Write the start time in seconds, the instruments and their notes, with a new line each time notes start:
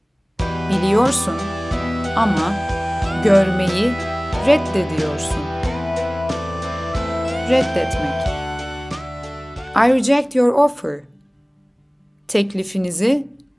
0.39 twelve-string acoustic guitar E2 B2 E3 G3 B3 G4, fingered electric bass E2, harmonica B4, kick, closed hi-hat
0.72 twelve-string acoustic guitar E3 G3 B3 G4, closed hi-hat
1.05 twelve-string acoustic guitar E3 G3 B3 G4, harmonica D5, snare, closed hi-hat
1.38 twelve-string acoustic guitar E3 G3 B3 G4, overdriven electric guitar E4, closed hi-hat
1.71 fingered electric bass E2, twelve-string acoustic guitar E2 B2 E3 G3 B3 G4, harmonica E5, kick, closed hi-hat
2.04 twelve-string acoustic guitar E3 G3 B3 G4, harmonica F#5, closed hi-hat
2.36 twelve-string acoustic guitar E3 G3 B3 G4, overdriven electric guitar E4, harmonica G5, snare, closed hi-hat
2.69 fingered electric bass E2, twelve-string acoustic guitar G3 B3 G4, overdriven electric guitar B4, kick, closed hi-hat
2.73 twelve-string acoustic guitar E3
3.02 fingered electric bass E2, twelve-string acoustic guitar E2 B2 E3 G3 B3 G4, harmonica F#5, kick, closed hi-hat
3.35 twelve-string acoustic guitar E3 G3 B3 G4, closed hi-hat
3.67 twelve-string acoustic guitar E3 G3 B3 G4, harmonica E5, snare, closed hi-hat
3.99 twelve-string acoustic guitar E3 G3 B3 G4, overdriven electric guitar E4, closed hi-hat
4.33 fingered electric bass E2, twelve-string acoustic guitar E2 B2 E3 G3 B3 G4, harmonica B4, kick, closed hi-hat
4.66 twelve-string acoustic guitar E3 G3 B3 G4, closed hi-hat
4.98 twelve-string acoustic guitar E3 G3 B3 G4, overdriven electric guitar E4, snare, closed hi-hat
5.30 fingered electric bass E2, twelve-string acoustic guitar E3 G3 B3 G4, overdriven electric guitar B4, kick, closed hi-hat
5.63 twelve-string acoustic guitar E2 E3 A3 C4 E4 B4, fingered electric bass E2, harmonica B4, kick, closed hi-hat
5.96 overdriven electric guitar E3, twelve-string acoustic guitar A3 C4 E4 B4, closed hi-hat
6.29 twelve-string acoustic guitar A3 C4 E4 B4, harmonica D5, snare, closed hi-hat
6.62 twelve-string acoustic guitar A3 C4 E4 B4, closed hi-hat
6.95 fingered electric bass E2, twelve-string acoustic guitar E2 E3 A3 C4 E4 B4, harmonica E5, kick, closed hi-hat
7.26 twelve-string acoustic guitar C4 E4 B4, harmonica F#5, closed hi-hat
7.30 twelve-string acoustic guitar A3
7.59 twelve-string acoustic guitar A3 C4 E4 B4, harmonica G5, snare, closed hi-hat
7.93 fingered electric bass E2, twelve-string acoustic guitar A3 C4 E4 B4, kick, closed hi-hat
8.25 fingered electric bass D2, twelve-string acoustic guitar D3 D4 F#4 A4, harmonica F#5, kick, closed hi-hat
8.59 twelve-string acoustic guitar D4 F#4 A4, closed hi-hat
8.91 twelve-string acoustic guitar D3 D4 F#4 A4, harmonica E5, snare, closed hi-hat
9.23 twelve-string acoustic guitar D4 F#4 A4, closed hi-hat
9.56 fingered electric bass D2, twelve-string acoustic guitar D3 D4 F#4 A4, harmonica F#5, kick, closed hi-hat
9.89 twelve-string acoustic guitar D4 F#4 A4, closed hi-hat
10.03 harmonica E5
10.22 twelve-string acoustic guitar D3 D4 F#4 A4, snare
10.38 fingered electric bass B1, high tom
10.55 fingered electric bass C2, twelve-string acoustic guitar D4 F#4 A4, mid tom
10.71 fingered electric bass D2, floor tom